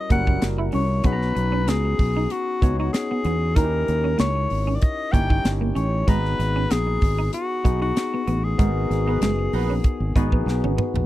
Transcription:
Already playing: tine electric piano G3 C#4 E4 F#4 A#4
0.10 fingered electric bass F#1, tine electric piano G3 C#4 E4 F#4 A#4, clean electric guitar A#3, alto saxophone F#5, kick, closed hi-hat
0.27 clean electric guitar C#4, kick
0.41 fingered electric bass F#1, muted clean electric guitar stroke, snare, closed hi-hat
0.58 clean electric guitar E4
0.72 fingered electric bass C2, clean electric guitar C#4, alto saxophone C#5, open hi-hat
1.04 fingered electric bass B1, clean electric guitar B3, tine electric piano B3 C#4 D#4 F#4 G#4, alto saxophone B4, kick, closed hi-hat
1.12 tine electric piano A#5
1.22 snare
1.35 fingered electric bass B1, muted clean electric guitar stroke, closed hi-hat
1.52 clean electric guitar C#4
1.67 fingered electric bass C#2, clean electric guitar B3, alto saxophone G#4, snare, closed hi-hat
1.85 muted clean electric guitar stroke
1.99 fingered electric bass B1, kick, open hi-hat
2.17 clean electric guitar D#4
2.30 alto saxophone F#4, muted clean electric guitar stroke, closed hi-hat
2.62 fingered electric bass C#2, tine electric piano B3 C#4 D#4 F#4 C#5, clean electric guitar B3, kick, closed hi-hat
2.79 clean electric guitar D#4, alto saxophone F#4
2.93 alto saxophone G#4, muted clean electric guitar stroke, snare, closed hi-hat
3.11 clean electric guitar B3
3.24 fingered electric bass E2, clean electric guitar B3, closed hi-hat
3.56 fingered electric bass D#2, tine electric piano C#4 D#4 E4 F#4 A#4, clean electric guitar D#4, alto saxophone A#4, kick, closed hi-hat
3.64 tine electric piano G4
3.87 fingered electric bass D#2, muted clean electric guitar stroke, closed hi-hat
4.04 clean electric guitar C#4
4.18 fingered electric bass C#2, clean electric guitar A#3, alto saxophone C#5, snare, closed hi-hat
4.36 muted clean electric guitar stroke
4.50 fingered electric bass G#1, open hi-hat
4.67 clean electric guitar C#4
4.76 alto saxophone D5
4.81 alto saxophone D#5, muted clean electric guitar stroke, kick, closed hi-hat
5.12 fingered electric bass G1, clean electric guitar A#3, tine electric piano C#4 D#4 E4 G4 C#5, alto saxophone G5, kick, closed hi-hat
5.30 clean electric guitar D#4, kick
5.44 fingered electric bass G1, muted clean electric guitar stroke, snare, closed hi-hat
5.61 clean electric guitar A#3
5.75 fingered electric bass A1, clean electric guitar C#4, alto saxophone C#5, closed hi-hat
6.07 fingered electric bass G#1, clean electric guitar G#3, tine electric piano B3 D#4 F#4 G#4 A#5, alto saxophone B4, kick, closed hi-hat
6.25 snare
6.39 fingered electric bass G#1, muted clean electric guitar stroke, snare, closed hi-hat
6.56 clean electric guitar C#4
6.70 fingered electric bass A#1, clean electric guitar B3, alto saxophone G#4, snare, closed hi-hat
6.87 muted clean electric guitar stroke
7.01 fingered electric bass G#1, kick, open hi-hat
7.18 clean electric guitar D#4
7.33 alto saxophone F#4, muted clean electric guitar stroke, closed hi-hat
7.64 fingered electric bass B1, tine electric piano B3 D#4 F#4 G#4 B4, clean electric guitar B3, kick, closed hi-hat
7.82 clean electric guitar D#4, alto saxophone F#4
7.96 muted clean electric guitar stroke, snare, closed hi-hat
8.14 clean electric guitar B3
8.27 fingered electric bass A1, clean electric guitar B3, closed hi-hat
8.44 alto saxophone G#4
8.58 fingered electric bass G#1, clean electric guitar G#3, tine electric piano B3 D#4 F#4 G#4 A#4, kick, closed hi-hat
8.90 fingered electric bass G#1, muted clean electric guitar stroke, snare, closed hi-hat
9.06 horn section F#3 B3 D#4 B4, clean electric guitar B3
9.21 fingered electric bass F#1, clean electric guitar G#3, snare, closed hi-hat
9.39 muted clean electric guitar stroke
9.53 fingered electric bass A#1, horn section F#3 B3 D#4 B4, open hi-hat
9.70 clean electric guitar C#4
9.84 muted clean electric guitar stroke, kick, closed hi-hat
10.00 fingered electric bass G#1
10.16 fingered electric bass G#1, clean electric guitar B3, tine electric piano B3 D#4 F#4 G#4 B4, kick, closed hi-hat
10.32 fingered electric bass A#1, clean electric guitar B3, kick
10.46 fingered electric bass B1, muted clean electric guitar stroke, snare
10.64 fingered electric bass G#1, clean electric guitar C#4, high tom
10.78 clean electric guitar B3, mid tom
10.94 fingered electric bass A#1, floor tom

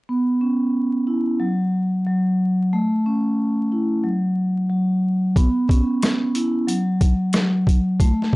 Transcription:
0.09 vibraphone B3
0.41 vibraphone C#4
1.07 vibraphone E4
1.40 vibraphone F#3
2.06 vibraphone F#3
2.73 vibraphone A3
3.06 vibraphone C#4
3.72 vibraphone E4
4.03 vibraphone F#3
4.70 vibraphone F#3
5.36 vibraphone B3, kick, closed hi-hat
5.69 vibraphone C#4, kick, closed hi-hat
6.03 cross-stick, snare, closed hi-hat
6.35 vibraphone E4, closed hi-hat
6.67 vibraphone F#3, closed hi-hat
7.01 kick, closed hi-hat
7.33 vibraphone F#3, cross-stick, snare, closed hi-hat
7.67 kick, closed hi-hat
8.00 vibraphone A3, kick, closed hi-hat
8.22 snare

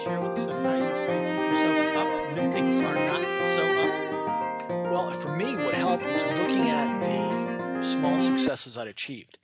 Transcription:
Already playing: kora D#3 A#3 C4 D#4 G4 C5
0.06 kora F3
0.21 kora G4
0.36 cello A#3
0.51 cello C4, kora F4
0.64 kora C4
0.80 cello D4, kora G4
1.08 kora F3, cello D#4
1.23 cello D#4
1.37 kora G4
1.51 kora D#3
1.79 kora D#4
1.95 kora A#3
2.08 kora C5
2.37 kora F3, cello C4
2.52 cello C4, kora G4
2.80 cello D#4, kora F4
2.88 cello D#4
2.92 kora C4, cello D#4
3.09 cello F4, kora G4
3.22 cello G4
3.40 kora F3
3.69 kora G4
3.82 kora D#3
4.12 kora D#4
4.27 kora A#3
4.41 kora C5
4.69 kora F3
4.84 kora A#4
4.98 kora F4
5.14 kora D5
5.27 kora F4
5.43 kora G#4
5.57 cello D4
5.72 kora F3, cello C4
5.85 cello A#3, kora G4
6.01 cello D4, kora C5
6.14 kora D#3
6.29 cello D#4, kora G4
6.43 cello C4, kora G4
6.59 kora A#3, cello A#3
6.72 kora C5
6.88 cello G3, kora G4
7.01 kora F3, cello G#3
7.17 kora A#4
7.30 cello A#3, kora F4
7.46 cello A#3, kora D5
7.59 cello C4, kora F4
7.75 kora G#4
8.03 kora F3
8.18 kora G4
8.33 kora C5

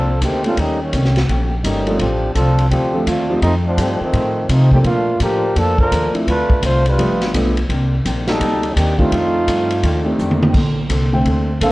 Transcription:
Already playing: upright bass C2, trombone section F3 C4 D4 A4, hollow-body jazz guitar A#3 D4 A4 C5
0.21 upright bass D2, trombone section D#3 A3 C4 G4, hollow-body jazz guitar A#3 D4 A4 C5, kick, hi-hat pedal, ride
0.44 grand piano G3 A#3 C#4 D#4 A4, trombone section A3 C4 D4 F4, ride
0.57 upright bass D#2, hollow-body jazz guitar D#3 A3 C#4 G4, trombone section G3 A#3 C#4 D#4, kick, ride
0.82 trombone section D#3 G3 A#3 C#4
0.93 upright bass C2, hollow-body jazz guitar D#3 A3 C#4 G4, kick, hi-hat pedal, ride
1.05 snare
1.16 snare, ride
1.28 upright bass A#1, hollow-body jazz guitar D#3 A3 C#4 G4, kick, ride
1.64 upright bass G1, hollow-body jazz guitar D#3 A3 C#4 G4, trombone section G3 A#3 C#4 D#4, kick, hi-hat pedal, ride
1.87 grand piano F3 A3 C4 D4 A4, ride
1.99 upright bass A1, hollow-body jazz guitar D3 A3 C4 F4, trombone section F3 C4 D4 G4, kick, ride
2.34 upright bass C2, hollow-body jazz guitar D3 A3 C4 F4, trombone section F3 C4 D4 A4, kick, hi-hat pedal, ride
2.59 ride
2.69 upright bass D2, hollow-body jazz guitar D3 A3 C4, trombone section F3 C4 D4 G4, kick, ride
2.74 hollow-body jazz guitar F4
2.94 grand piano F3 A3 C4 D4 A4
3.06 upright bass D#2, hollow-body jazz guitar D3 A3 C4 F4, trombone section A3 C4 D4 F4, kick, hi-hat pedal, ride
3.30 grand piano F3 A3 C4 D#4 G4
3.42 upright bass F2, hollow-body jazz guitar F2 D#3 A3, trombone section F3 A3 C4 D#4, kick, ride
3.46 hollow-body jazz guitar C4
3.65 trombone section F3 A3 C4 D4
3.77 hollow-body jazz guitar F2 D#3 A3 C4, upright bass G2, grand piano F3 A3 C4 D#4 G4, kick, hi-hat pedal, ride
4.01 trombone section D#3 F3 A3 C4, muted upright bass stroke
4.13 hollow-body jazz guitar F2 D#3 A3 C4, upright bass A2, kick, ride
4.49 hollow-body jazz guitar F2 D#3 A3 C4, upright bass C3, trombone section F3 A3 C4 D#4, kick, hi-hat pedal, ride
4.71 trombone section D#3 A3 C4 G4, grand piano F3 A#3 C4 D4 A4, kick
4.84 hollow-body jazz guitar A#2 F3 A3 D4, upright bass A#2, trombone section A3 A#3 D4 F4, kick, ride
5.20 upright bass A2, hollow-body jazz guitar A#2 F3 A3 D4, trombone section F3 D4 G4 A#4, kick, hi-hat pedal, ride
5.56 upright bass F2, hollow-body jazz guitar A#2 F3 A3 D4, trombone section F3 A#3 D4 A4, kick, ride
5.78 trombone section F3 D4 A4 A#4, kick
5.91 upright bass D#2, hollow-body jazz guitar A#2 F3 A3 D4, kick, hi-hat pedal, ride
6.14 grand piano F3 A3 C4 D4 E4, muted upright bass stroke, ride
6.27 upright bass D2, hollow-body jazz guitar D3 A3 C4 F4, trombone section A3 D4 F4 B4, kick, ride
6.50 kick
6.62 upright bass C2, hollow-body jazz guitar D3 A3 C4 F4, trombone section A3 D4 F4 C5, kick, hi-hat pedal, ride
6.86 trombone section G3 D4 F4 B4, ride
6.98 upright bass G1, hollow-body jazz guitar G2 F3 B3 D4, grand piano F3 A3 B3 D4 G4, kick, ride
7.21 snare, ride
7.34 upright bass B1, hollow-body jazz guitar G2 F3 B3 D4, grand piano F3 A3 B3 D4 A4, kick, hi-hat pedal, ride
7.57 ride
7.69 upright bass C2, hollow-body jazz guitar C3 D#3 A#3 D4, kick, ride
8.05 upright bass A#1, hollow-body jazz guitar C3 D#3 A#3 D4, kick, hi-hat pedal, ride
8.27 trombone section G3 D4 D#4 A4, snare, ride
8.40 upright bass D2, hollow-body jazz guitar C3 D#3 A#3 D4, kick, ride
8.63 ride
8.76 upright bass D#2, hollow-body jazz guitar C3 D#3 A#3 D4, trombone section D#3 A#3 D4 G4, kick, hi-hat pedal, ride
8.97 grand piano D#3 A3 C4 D4 G4, trombone section A3 C4 D#4 F4, kick
9.11 hollow-body jazz guitar F2 D#3 A3 D4, upright bass F2, kick, ride
9.47 hollow-body jazz guitar F2 D#3 A3 D4, upright bass G2, kick, hi-hat pedal, ride
9.71 ride
9.83 upright bass D#2, hollow-body jazz guitar F2 D#3 A3 D4, kick, ride
10.05 grand piano D#3 A3 C4 D4 G4
10.19 upright bass F2, hollow-body jazz guitar F2 D#3 A3 D4, hi-hat pedal
10.31 high tom
10.43 high tom
10.54 upright bass A#1, hollow-body jazz guitar A#3 D4 A4 C5, kick, crash
10.89 upright bass C2, hollow-body jazz guitar A#3 D4 A4 C5, kick, hi-hat pedal, ride
11.13 grand piano D3 A3 C4 G5
11.25 upright bass D2, hollow-body jazz guitar A#3 D4 A4 C5, kick, ride
11.60 upright bass A#1, trombone section D3 A#3 C4 A4, hollow-body jazz guitar A#3 D4 A4 C5, grand piano F5, kick, hi-hat pedal, ride

